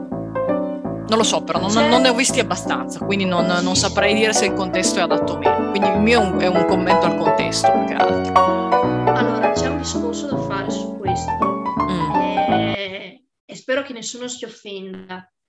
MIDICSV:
0, 0, Header, 1, 2, 480
1, 0, Start_track
1, 0, Tempo, 363196
1, 157, Time_signature, 4, 2, 24, 8
1, 11195, Tempo, 366748
1, 16792, End_track
2, 0, Start_track
2, 0, Title_t, "Grand piano"
2, 0, Program_c, 0, 0
2, 153, Note_on_c, 0, 33, 62
2, 467, Note_on_c, 0, 72, 87
2, 574, Note_off_c, 0, 33, 0
2, 628, Note_on_c, 0, 54, 54
2, 633, Note_off_c, 0, 72, 0
2, 634, Note_on_c, 0, 60, 51
2, 645, Note_on_c, 0, 74, 78
2, 647, Note_on_c, 0, 62, 61
2, 944, Note_off_c, 0, 74, 0
2, 961, Note_off_c, 0, 54, 0
2, 964, Note_off_c, 0, 60, 0
2, 971, Note_off_c, 0, 62, 0
2, 1117, Note_on_c, 0, 33, 68
2, 1527, Note_off_c, 0, 33, 0
2, 1584, Note_on_c, 0, 54, 51
2, 1587, Note_on_c, 0, 60, 44
2, 1597, Note_on_c, 0, 62, 53
2, 1914, Note_off_c, 0, 54, 0
2, 1915, Note_off_c, 0, 60, 0
2, 1920, Note_off_c, 0, 62, 0
2, 2059, Note_on_c, 0, 33, 73
2, 2375, Note_on_c, 0, 74, 81
2, 2473, Note_off_c, 0, 33, 0
2, 2536, Note_off_c, 0, 74, 0
2, 2548, Note_on_c, 0, 54, 55
2, 2549, Note_on_c, 0, 60, 53
2, 2555, Note_on_c, 0, 76, 97
2, 2562, Note_on_c, 0, 62, 60
2, 2849, Note_off_c, 0, 76, 0
2, 2871, Note_off_c, 0, 54, 0
2, 2872, Note_off_c, 0, 60, 0
2, 2878, Note_off_c, 0, 62, 0
2, 3026, Note_on_c, 0, 33, 67
2, 3436, Note_off_c, 0, 33, 0
2, 3501, Note_on_c, 0, 54, 53
2, 3506, Note_on_c, 0, 60, 49
2, 3514, Note_on_c, 0, 62, 55
2, 3824, Note_off_c, 0, 54, 0
2, 3827, Note_off_c, 0, 60, 0
2, 3831, Note_off_c, 0, 62, 0
2, 3979, Note_on_c, 0, 33, 67
2, 4282, Note_on_c, 0, 73, 63
2, 4392, Note_off_c, 0, 33, 0
2, 4447, Note_off_c, 0, 73, 0
2, 4468, Note_on_c, 0, 55, 53
2, 4468, Note_on_c, 0, 76, 85
2, 4473, Note_on_c, 0, 57, 50
2, 4482, Note_on_c, 0, 61, 57
2, 4652, Note_off_c, 0, 76, 0
2, 4790, Note_off_c, 0, 55, 0
2, 4793, Note_off_c, 0, 57, 0
2, 4797, Note_off_c, 0, 61, 0
2, 4941, Note_on_c, 0, 28, 64
2, 5257, Note_on_c, 0, 79, 78
2, 5264, Note_on_c, 0, 73, 71
2, 5272, Note_on_c, 0, 76, 63
2, 5276, Note_on_c, 0, 67, 70
2, 5358, Note_off_c, 0, 28, 0
2, 5430, Note_on_c, 0, 55, 43
2, 5440, Note_on_c, 0, 57, 41
2, 5441, Note_on_c, 0, 61, 49
2, 5709, Note_off_c, 0, 79, 0
2, 5712, Note_off_c, 0, 73, 0
2, 5716, Note_off_c, 0, 76, 0
2, 5719, Note_off_c, 0, 67, 0
2, 5754, Note_on_c, 0, 78, 72
2, 5756, Note_on_c, 0, 71, 68
2, 5757, Note_on_c, 0, 74, 61
2, 5761, Note_off_c, 0, 55, 0
2, 5761, Note_on_c, 0, 66, 67
2, 5766, Note_off_c, 0, 57, 0
2, 5767, Note_off_c, 0, 61, 0
2, 5913, Note_on_c, 0, 35, 69
2, 6203, Note_off_c, 0, 78, 0
2, 6204, Note_off_c, 0, 71, 0
2, 6205, Note_off_c, 0, 74, 0
2, 6207, Note_off_c, 0, 66, 0
2, 6256, Note_on_c, 0, 64, 60
2, 6256, Note_on_c, 0, 76, 76
2, 6337, Note_off_c, 0, 35, 0
2, 6396, Note_on_c, 0, 59, 47
2, 6400, Note_on_c, 0, 57, 53
2, 6406, Note_on_c, 0, 62, 54
2, 6701, Note_off_c, 0, 64, 0
2, 6701, Note_off_c, 0, 76, 0
2, 6734, Note_off_c, 0, 62, 0
2, 6735, Note_off_c, 0, 59, 0
2, 6737, Note_off_c, 0, 57, 0
2, 6747, Note_on_c, 0, 74, 82
2, 6752, Note_on_c, 0, 69, 65
2, 6754, Note_on_c, 0, 62, 67
2, 6760, Note_on_c, 0, 71, 62
2, 6890, Note_on_c, 0, 30, 69
2, 7187, Note_off_c, 0, 74, 0
2, 7189, Note_off_c, 0, 69, 0
2, 7191, Note_off_c, 0, 62, 0
2, 7194, Note_off_c, 0, 71, 0
2, 7203, Note_on_c, 0, 81, 99
2, 7213, Note_on_c, 0, 69, 84
2, 7213, Note_on_c, 0, 74, 83
2, 7214, Note_on_c, 0, 78, 73
2, 7311, Note_off_c, 0, 30, 0
2, 7370, Note_on_c, 0, 57, 51
2, 7376, Note_on_c, 0, 59, 43
2, 7383, Note_on_c, 0, 62, 54
2, 7656, Note_off_c, 0, 81, 0
2, 7661, Note_off_c, 0, 69, 0
2, 7661, Note_off_c, 0, 74, 0
2, 7661, Note_off_c, 0, 78, 0
2, 7693, Note_on_c, 0, 80, 100
2, 7700, Note_on_c, 0, 68, 70
2, 7701, Note_on_c, 0, 74, 75
2, 7701, Note_on_c, 0, 76, 72
2, 7705, Note_off_c, 0, 57, 0
2, 7708, Note_off_c, 0, 59, 0
2, 7712, Note_off_c, 0, 62, 0
2, 7857, Note_on_c, 0, 40, 69
2, 8139, Note_off_c, 0, 80, 0
2, 8143, Note_off_c, 0, 68, 0
2, 8143, Note_off_c, 0, 74, 0
2, 8143, Note_off_c, 0, 76, 0
2, 8161, Note_on_c, 0, 78, 86
2, 8173, Note_on_c, 0, 66, 71
2, 8273, Note_off_c, 0, 40, 0
2, 8361, Note_on_c, 0, 52, 56
2, 8364, Note_on_c, 0, 56, 53
2, 8371, Note_on_c, 0, 62, 64
2, 8611, Note_off_c, 0, 78, 0
2, 8617, Note_off_c, 0, 66, 0
2, 8653, Note_on_c, 0, 76, 93
2, 8663, Note_on_c, 0, 64, 75
2, 8663, Note_on_c, 0, 71, 74
2, 8667, Note_on_c, 0, 68, 80
2, 8677, Note_off_c, 0, 52, 0
2, 8679, Note_off_c, 0, 56, 0
2, 8683, Note_off_c, 0, 62, 0
2, 8835, Note_on_c, 0, 35, 77
2, 9091, Note_off_c, 0, 76, 0
2, 9096, Note_off_c, 0, 64, 0
2, 9096, Note_off_c, 0, 71, 0
2, 9099, Note_off_c, 0, 68, 0
2, 9111, Note_on_c, 0, 80, 97
2, 9112, Note_on_c, 0, 76, 86
2, 9114, Note_on_c, 0, 83, 112
2, 9117, Note_on_c, 0, 71, 86
2, 9235, Note_off_c, 0, 35, 0
2, 9302, Note_on_c, 0, 52, 51
2, 9308, Note_on_c, 0, 56, 47
2, 9312, Note_on_c, 0, 62, 61
2, 9556, Note_off_c, 0, 80, 0
2, 9557, Note_off_c, 0, 76, 0
2, 9558, Note_off_c, 0, 83, 0
2, 9560, Note_off_c, 0, 71, 0
2, 9589, Note_on_c, 0, 81, 99
2, 9601, Note_on_c, 0, 73, 77
2, 9602, Note_on_c, 0, 69, 74
2, 9603, Note_on_c, 0, 76, 76
2, 9619, Note_off_c, 0, 52, 0
2, 9622, Note_off_c, 0, 56, 0
2, 9624, Note_off_c, 0, 62, 0
2, 9759, Note_on_c, 0, 33, 73
2, 10031, Note_off_c, 0, 81, 0
2, 10037, Note_off_c, 0, 73, 0
2, 10038, Note_off_c, 0, 69, 0
2, 10039, Note_off_c, 0, 76, 0
2, 10093, Note_on_c, 0, 67, 79
2, 10095, Note_on_c, 0, 73, 75
2, 10095, Note_on_c, 0, 76, 79
2, 10096, Note_on_c, 0, 79, 103
2, 10169, Note_off_c, 0, 33, 0
2, 10222, Note_on_c, 0, 55, 62
2, 10234, Note_on_c, 0, 57, 55
2, 10236, Note_on_c, 0, 61, 68
2, 10526, Note_off_c, 0, 67, 0
2, 10527, Note_off_c, 0, 73, 0
2, 10527, Note_off_c, 0, 76, 0
2, 10528, Note_off_c, 0, 79, 0
2, 10557, Note_off_c, 0, 55, 0
2, 10563, Note_off_c, 0, 57, 0
2, 10564, Note_off_c, 0, 61, 0
2, 10565, Note_on_c, 0, 70, 81
2, 10568, Note_on_c, 0, 78, 105
2, 10571, Note_on_c, 0, 73, 81
2, 10578, Note_on_c, 0, 66, 81
2, 10695, Note_on_c, 0, 42, 70
2, 11003, Note_off_c, 0, 70, 0
2, 11004, Note_off_c, 0, 78, 0
2, 11006, Note_off_c, 0, 73, 0
2, 11010, Note_off_c, 0, 66, 0
2, 11042, Note_on_c, 0, 82, 99
2, 11044, Note_on_c, 0, 78, 92
2, 11046, Note_on_c, 0, 85, 122
2, 11049, Note_on_c, 0, 73, 95
2, 11120, Note_off_c, 0, 42, 0
2, 11185, Note_on_c, 0, 54, 57
2, 11190, Note_on_c, 0, 58, 50
2, 11200, Note_on_c, 0, 64, 61
2, 11480, Note_off_c, 0, 82, 0
2, 11481, Note_off_c, 0, 78, 0
2, 11482, Note_off_c, 0, 85, 0
2, 11484, Note_off_c, 0, 73, 0
2, 11516, Note_on_c, 0, 83, 100
2, 11517, Note_off_c, 0, 54, 0
2, 11519, Note_off_c, 0, 58, 0
2, 11521, Note_on_c, 0, 71, 87
2, 11524, Note_off_c, 0, 64, 0
2, 11525, Note_on_c, 0, 78, 89
2, 11531, Note_on_c, 0, 74, 79
2, 11660, Note_on_c, 0, 35, 74
2, 11668, Note_on_c, 0, 47, 80
2, 11956, Note_off_c, 0, 83, 0
2, 11958, Note_off_c, 0, 71, 0
2, 11961, Note_off_c, 0, 78, 0
2, 11964, Note_off_c, 0, 74, 0
2, 11979, Note_on_c, 0, 81, 94
2, 11982, Note_on_c, 0, 69, 80
2, 11983, Note_on_c, 0, 78, 78
2, 11988, Note_on_c, 0, 74, 74
2, 12080, Note_off_c, 0, 35, 0
2, 12084, Note_off_c, 0, 47, 0
2, 12147, Note_on_c, 0, 59, 58
2, 12151, Note_on_c, 0, 57, 61
2, 12153, Note_on_c, 0, 62, 66
2, 12427, Note_off_c, 0, 81, 0
2, 12429, Note_off_c, 0, 69, 0
2, 12429, Note_off_c, 0, 78, 0
2, 12432, Note_off_c, 0, 74, 0
2, 12454, Note_on_c, 0, 80, 101
2, 12460, Note_on_c, 0, 68, 76
2, 12462, Note_on_c, 0, 74, 77
2, 12467, Note_on_c, 0, 76, 73
2, 12478, Note_off_c, 0, 59, 0
2, 12480, Note_off_c, 0, 57, 0
2, 12481, Note_off_c, 0, 62, 0
2, 12621, Note_on_c, 0, 40, 77
2, 12909, Note_off_c, 0, 80, 0
2, 12912, Note_off_c, 0, 68, 0
2, 12913, Note_off_c, 0, 74, 0
2, 12916, Note_off_c, 0, 76, 0
2, 13050, Note_off_c, 0, 40, 0
2, 13118, Note_on_c, 0, 56, 52
2, 13120, Note_on_c, 0, 62, 50
2, 13128, Note_on_c, 0, 64, 61
2, 13460, Note_off_c, 0, 56, 0
2, 13461, Note_off_c, 0, 62, 0
2, 13465, Note_off_c, 0, 64, 0
2, 13608, Note_on_c, 0, 49, 65
2, 13614, Note_on_c, 0, 33, 64
2, 14033, Note_off_c, 0, 49, 0
2, 14037, Note_off_c, 0, 33, 0
2, 14077, Note_on_c, 0, 55, 53
2, 14084, Note_on_c, 0, 57, 47
2, 14090, Note_on_c, 0, 61, 58
2, 14421, Note_off_c, 0, 55, 0
2, 14424, Note_off_c, 0, 57, 0
2, 14427, Note_off_c, 0, 61, 0
2, 14562, Note_on_c, 0, 28, 62
2, 14603, Note_on_c, 0, 79, 83
2, 14873, Note_on_c, 0, 81, 79
2, 14893, Note_off_c, 0, 79, 0
2, 14983, Note_off_c, 0, 28, 0
2, 15028, Note_on_c, 0, 55, 51
2, 15033, Note_on_c, 0, 57, 44
2, 15043, Note_off_c, 0, 81, 0
2, 15045, Note_on_c, 0, 61, 52
2, 15056, Note_on_c, 0, 85, 96
2, 15356, Note_off_c, 0, 85, 0
2, 15364, Note_on_c, 0, 83, 83
2, 15367, Note_off_c, 0, 55, 0
2, 15370, Note_off_c, 0, 57, 0
2, 15376, Note_off_c, 0, 61, 0
2, 15508, Note_on_c, 0, 38, 64
2, 15525, Note_off_c, 0, 83, 0
2, 15548, Note_on_c, 0, 84, 92
2, 15818, Note_on_c, 0, 83, 86
2, 15838, Note_off_c, 0, 84, 0
2, 15928, Note_off_c, 0, 38, 0
2, 15943, Note_on_c, 0, 80, 60
2, 15985, Note_off_c, 0, 80, 0
2, 15989, Note_off_c, 0, 83, 0
2, 15992, Note_on_c, 0, 54, 54
2, 15998, Note_on_c, 0, 60, 50
2, 15999, Note_on_c, 0, 62, 58
2, 16003, Note_on_c, 0, 81, 90
2, 16298, Note_on_c, 0, 79, 91
2, 16303, Note_off_c, 0, 81, 0
2, 16323, Note_off_c, 0, 54, 0
2, 16326, Note_off_c, 0, 60, 0
2, 16327, Note_off_c, 0, 62, 0
2, 16442, Note_on_c, 0, 33, 71
2, 16451, Note_on_c, 0, 45, 68
2, 16466, Note_off_c, 0, 79, 0
2, 16494, Note_on_c, 0, 78, 84
2, 16785, Note_off_c, 0, 78, 0
2, 16792, Note_off_c, 0, 33, 0
2, 16792, Note_off_c, 0, 45, 0
2, 16792, End_track
0, 0, End_of_file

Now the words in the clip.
Non lo so, però non, non ne ho visti abbastanza, quindi non, non saprei dire se il contesto è adatto o meno. Quindi il mio è un, è un commento al contesto più che altro. allora, c'è un discorso da fare su questo. Mm, e, e spero che nessuno si offenda.